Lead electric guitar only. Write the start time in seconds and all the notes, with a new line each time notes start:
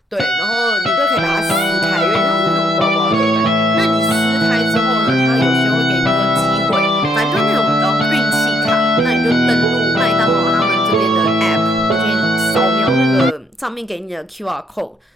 0.20 F#5
0.86 E5
1.19 G5
1.51 F#5
2.01 E5
2.16 E5
2.81 D5
3.14 C#5
3.46 E5
4.12 F#5
4.76 E5
5.10 G5
5.42 F#5
6.07 E5
6.73 D5
7.05 C5
7.37 E5
8.01 F#5
8.68 E5
9.00 G5
9.32 F#5
9.97 E5
10.62 D5
10.94 C#5
11.27 E5
11.92 F#5
12.56 E5
12.88 G5
13.21 F#5